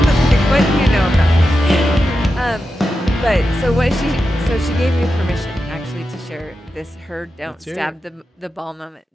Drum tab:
CC |x---------------|----------------|----------------|----------------|
HH |--o-o-o-o-o-o-o-|o-o-o-o-o-o-o-o-|o-o-o-o-o-o-o-o-|o-o-o-o---------|
SD |----o-------o---|----o-------o-o-|----o-------o---|----o---oooooooo|
BD |o-o---o-o-----o-|o-----o-o-----o-|o-----o-o-----o-|o---------------|